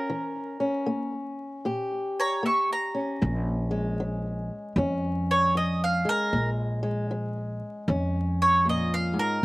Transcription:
Already playing: steel-string acoustic guitar C#4, mandolin A#4
0.09 steel-string acoustic guitar E3
0.60 steel-string acoustic guitar C#4
0.86 steel-string acoustic guitar A#3
1.65 steel-string acoustic guitar A#2 G4
2.20 mandolin C#5 A#5
2.43 steel-string acoustic guitar A#3, mandolin E5 C#6
2.73 mandolin A#5
2.95 steel-string acoustic guitar C#4
3.22 upright bass A#1, steel-string acoustic guitar A#2
3.71 steel-string acoustic guitar G#3
4.00 steel-string acoustic guitar F3
4.76 upright bass F2, steel-string acoustic guitar F2 C#4
5.31 mandolin C#5
5.55 steel-string acoustic guitar F3, mandolin D#5
5.84 mandolin F5
6.05 steel-string acoustic guitar G#3, mandolin A#4
6.33 upright bass A#1, steel-string acoustic guitar A#2
6.83 steel-string acoustic guitar G#3
7.11 steel-string acoustic guitar F3
7.88 upright bass F2, steel-string acoustic guitar F2 C#4
8.42 mandolin C#5
8.66 steel-string acoustic guitar A#2, mandolin D#5
8.94 mandolin F5
9.13 steel-string acoustic guitar G#2
9.19 mandolin A#4

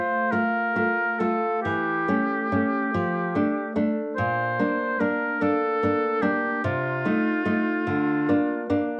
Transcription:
Already playing: nylon-string guitar A3 F4, oboe C5
0.31 nylon-string guitar A3 F4, oboe A#4
0.76 nylon-string guitar A3 F4
1.19 nylon-string guitar A3 F4, oboe A4
1.62 nylon-string guitar E3, oboe G4
2.08 nylon-string guitar A3 C#4
2.52 nylon-string guitar A3 C#4
2.94 nylon-string guitar F3
3.35 nylon-string guitar A3 D4
3.76 nylon-string guitar A3 D4
4.16 nylon-string guitar A#2, oboe C5
4.59 nylon-string guitar A#3 D4
5.00 nylon-string guitar A#3 D4, oboe A#4
5.41 nylon-string guitar A#3 D4, oboe A4
5.83 nylon-string guitar A#3 D4
6.22 nylon-string guitar A#3 D4, oboe G4
6.64 nylon-string guitar C3, oboe F4
7.05 nylon-string guitar A3 D#4
7.45 nylon-string guitar A3 D#4
7.87 nylon-string guitar D3
8.29 nylon-string guitar A#3 D4
8.70 nylon-string guitar A#3 D4

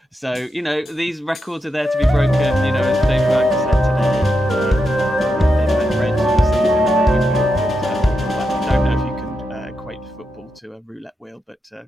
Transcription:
0.35 closed hi-hat
0.85 closed hi-hat
1.35 closed hi-hat
1.80 ney D5
2.02 upright bass C2, ney D#5, kick
2.09 ney F#5
2.16 ney D#5
2.27 hammered dulcimer G3 C4 D#4, ney D5
2.32 hammered dulcimer G4, snare
2.43 snare
2.51 upright bass G2, ney C5
2.55 snare
2.78 hammered dulcimer G3 C4 D#4 G4, ney D5, snare
2.93 snare
3.01 upright bass C2, ney D#5, kick
3.17 snare
3.27 hammered dulcimer G3 C4 D#4 G4, snare
3.49 hammered dulcimer G3 C4 D#4 G4, ney D5, snare
3.68 ney D5
3.73 upright bass C2, ney C5, kick
3.99 hammered dulcimer G3 C4 D#4 G4, ney D5, snare
4.12 snare
4.21 upright bass G2, ney C5, snare
4.49 hammered dulcimer G3 C4 D#4 G4, ney A#4, snare
4.60 snare
4.71 upright bass C2, ney C5, kick
4.78 ney D5
4.85 ney C5, snare
4.97 hammered dulcimer G3 C4 D#4 G4, snare
5.18 hammered dulcimer G3 C4 D#4 G4, ney D5, snare
5.40 upright bass D2, ney D#5, kick
5.67 hammered dulcimer F#3 A3 D4 F#4, ney D5, snare
5.79 snare
5.89 upright bass A1, ney C5, snare
6.16 hammered dulcimer F#3 A3 D4 F#4, ney D5, snare
6.27 snare
6.38 upright bass D2, ney D#5, kick
6.51 snare
6.63 hammered dulcimer F#3 A3 D4 F#4, snare
6.85 hammered dulcimer F#3 A3 D4 F#4, ney D5, snare
7.07 upright bass C2, ney C5, kick
7.20 snare
7.32 hammered dulcimer G3 C4 D#4 G4, ney D5, snare
7.55 upright bass G2, ney D#5, snare
7.68 snare
7.82 hammered dulcimer G3 C4 D#4 G4, ney D5, snare
7.94 snare
8.04 upright bass C2, ney C5, kick
8.17 snare
8.26 hammered dulcimer G3 C4 D#4 G4, snare
8.39 snare
8.47 hammered dulcimer G3 C4 D#4 G4, snare
8.61 snare
8.69 upright bass C2, hammered dulcimer G3 C4 D#4 G4, ney C5, kick

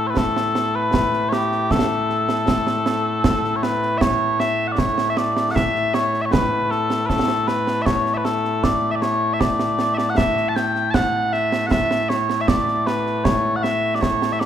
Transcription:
Already playing: bagpipes A2 A3
0.07 bagpipes B4 C#5
0.17 bagpipes A4, concert bass drum, snare
0.36 snare
0.55 snare
0.75 bagpipes B4
0.94 concert bass drum, snare
1.13 snare
1.29 bagpipes G4 C#5, snare
1.52 snare
1.71 bagpipes A4, concert bass drum, snare
2.09 snare
2.29 snare
2.48 concert bass drum, snare
2.67 snare
2.86 snare
3.24 concert bass drum, snare
3.44 snare
3.56 bagpipes C#5
3.63 bagpipes B4, snare
3.82 snare
3.98 bagpipes C#5 E5, concert bass drum, snare
4.40 bagpipes E5, snare
4.68 bagpipes F#5
4.72 bagpipes D5
4.78 bagpipes C#5, concert bass drum, snare
4.98 snare
5.10 bagpipes E5
5.17 bagpipes D5, snare
5.37 snare
5.51 bagpipes F#5
5.55 bagpipes E5, concert bass drum, snare
5.75 snare
5.94 bagpipes C#5, snare
6.14 snare
6.22 bagpipes C#5 E5
6.32 bagpipes B4, concert bass drum, snare
6.71 bagpipes A4, snare
6.90 snare
7.06 bagpipes A4 B4, concert bass drum, snare
7.28 snare
7.47 bagpipes B4, snare
7.67 snare
7.82 bagpipes C#5 E5
7.86 concert bass drum, snare
8.06 snare
8.14 bagpipes B4 E5
8.25 bagpipes A4, snare
8.45 snare
8.64 bagpipes D5, concert bass drum, snare
8.91 bagpipes E5
8.96 bagpipes D5
9.02 bagpipes C#5, snare
9.34 bagpipes E5
9.40 bagpipes D5, concert bass drum, snare
9.60 snare
9.79 snare
9.94 bagpipes D5 E5
9.98 snare
10.10 bagpipes F#5
10.17 bagpipes E5, concert bass drum, snare
10.37 snare
10.49 bagpipes A5
10.56 bagpipes G5, snare
10.75 snare
10.91 bagpipes F#5 A5, concert bass drum, snare
11.33 bagpipes E5, snare
11.52 snare
11.67 bagpipes F#5
11.71 bagpipes E5, concert bass drum, snare
11.91 snare
12.09 bagpipes C#5, snare
12.30 snare
12.41 bagpipes E5
12.48 bagpipes D5, concert bass drum, snare
12.68 snare
12.87 bagpipes B4, snare
13.06 snare
13.24 bagpipes C#5, concert bass drum, snare
13.56 bagpipes F#5
13.63 bagpipes E5, snare
13.95 bagpipes D5
14.01 bagpipes C#5, concert bass drum, snare
14.22 snare
14.33 bagpipes E5
14.40 bagpipes D5, snare

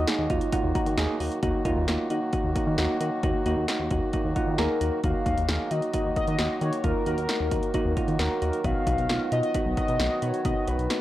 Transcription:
Already playing: harmonium D#3 F#3 A#3 F#4, soft synth lead D#5
0.07 synth keys A#3 D#4 G#4, synth arpeggio sound D#4, snare, closed hi-hat
0.19 analog synth bass D#2
0.30 analog synth bass D#2, synth keys A#3 D#4 F4, synth arpeggio sound F#4, kick, closed hi-hat
0.41 closed hi-hat
0.52 synth keys A#3 D#4 F4, synth arpeggio sound F#5, kick, closed hi-hat
0.64 analog synth bass D#2
0.75 synth keys A#3 D#4 F#4, synth arpeggio sound A#5, kick, closed hi-hat
0.86 analog synth bass D#3, closed hi-hat
0.98 analog synth bass D#2, synth keys A#3 D#4 G#4, synth arpeggio sound D#6, snare, closed hi-hat
1.20 analog synth bass D#2, synth keys A#3 D#4 F#4, open hi-hat
1.32 closed hi-hat
1.43 analog synth bass D#2, harmonium D#3 F#3 A#3 F#4, synth keys A#3 D#4 F#4, kick, closed hi-hat
1.65 analog synth bass D#2, synth keys A#3 D#4 F4, kick, closed hi-hat
1.77 analog synth bass D#2
1.88 analog synth bass D#2, synth keys A#3 D#4 F4, snare, closed hi-hat
2.10 analog synth bass D#3, synth keys A#3 D#4 F#4, closed hi-hat
2.33 synth keys A#3 D#4 F#4, kick, closed hi-hat
2.44 analog synth bass D#2
2.55 synth keys A#3 D#4 F#4, kick, closed hi-hat
2.67 analog synth bass D#3
2.78 analog synth bass D#2, synth keys A#3 D#4 F#4, snare, closed hi-hat
3.01 analog synth bass D#3, synth keys A#3 D#4 F#4, closed hi-hat
3.23 analog synth bass D#2, synth keys A#3 D#4 F#4, kick, closed hi-hat
3.46 analog synth bass D#2, synth keys A#3 D#4 F#4, closed hi-hat
3.57 analog synth bass D#2
3.68 synth keys A#3 D#4 F#4, snare, closed hi-hat
3.80 analog synth bass D#2
3.91 analog synth bass D#2, synth keys A#3 D#4 F#4, kick, closed hi-hat
4.13 synth keys A#3 D#4 F#4, kick, closed hi-hat
4.25 analog synth bass D#2
4.36 synth keys A#3 D#4 F4 F#5, kick, closed hi-hat
4.47 analog synth bass D#3
4.58 analog synth bass D#2, synth keys A#3 D#4 G#4 A#5, soft synth lead A#4, snare, closed hi-hat
4.81 analog synth bass D#2, synth keys A#3 D#4 F#4, closed hi-hat
5.04 analog synth bass D#2, harmonium D#3 F#3 A#3 F#4, synth keys A#3 D#4 F#4, soft synth lead F5, kick, closed hi-hat
5.26 analog synth bass D#2, synth keys A#3 D#4 F#4, kick, closed hi-hat
5.37 analog synth bass D#2, closed hi-hat
5.49 analog synth bass D#2, synth keys A#3 D#4 G#4, snare, closed hi-hat
5.71 analog synth bass D#3, synth keys A#3 D#4 F#4, soft synth lead D#5, closed hi-hat
5.82 closed hi-hat
5.94 synth keys A#3 D#4 F#4, kick, closed hi-hat
6.05 analog synth bass D#2
6.16 synth keys A#3 D#4 F#4, soft synth lead D#5, kick, closed hi-hat
6.27 analog synth bass D#3, closed hi-hat
6.39 analog synth bass D#2, synth keys A#3 D#4 F#4, snare, closed hi-hat
6.61 analog synth bass D#3, synth keys A#3 D#4 F#4, soft synth lead C#5, closed hi-hat
6.73 closed hi-hat
6.84 analog synth bass D#2, synth keys A#3 D#4 F4, soft synth lead A#4, kick, closed hi-hat
7.06 analog synth bass D#2, synth keys A#3 D#4 F#4, soft synth lead A#4, closed hi-hat
7.18 analog synth bass D#2, closed hi-hat
7.29 synth keys A#3 D#4 F#4, snare, closed hi-hat
7.40 analog synth bass D#2
7.51 analog synth bass D#2, synth keys A#3 D#4 F#4, kick, closed hi-hat
7.63 closed hi-hat
7.74 synth keys A#3 D#4 F#4, kick, closed hi-hat
7.85 analog synth bass D#2
7.97 synth keys A#3 D#4 F4, kick, closed hi-hat
8.08 analog synth bass D#3, closed hi-hat
8.19 analog synth bass D#2, synth keys A#3 D#4 F#4, soft synth lead A#4, snare, closed hi-hat
8.42 analog synth bass D#2, synth keys A#3 D#4 F#4, closed hi-hat
8.53 closed hi-hat
8.64 analog synth bass B1, synth keys B3 D#4 F#4, harmonium B3 F#4, soft synth lead F5, kick, closed hi-hat
8.87 analog synth bass B1, synth keys B3 D#4 F#4, kick, closed hi-hat
8.98 analog synth bass B1, closed hi-hat
9.09 analog synth bass B1, synth keys B3 D#4 F4, snare, closed hi-hat
9.32 analog synth bass B2, synth keys B3 D#4 F4, soft synth lead D#5, closed hi-hat
9.43 closed hi-hat
9.54 synth keys B3 D#4 F#4, kick, closed hi-hat
9.66 analog synth bass B1
9.77 synth keys B3 D#4 F#4, soft synth lead D#5, kick, closed hi-hat
9.88 analog synth bass B2, closed hi-hat
10.00 analog synth bass B1, synth keys B3 D#4 F#4, snare, closed hi-hat
10.22 analog synth bass B2, synth keys B3 D#4 F#4, soft synth lead C#5, closed hi-hat
10.34 closed hi-hat
10.45 analog synth bass B1, synth keys B3 D#4 F#4, soft synth lead D#5, kick, closed hi-hat
10.67 analog synth bass B1, synth keys B3 D#4 F#4, soft synth lead B4, closed hi-hat
10.79 analog synth bass B1, closed hi-hat
10.90 synth keys B3 D#4 F#4, snare, closed hi-hat

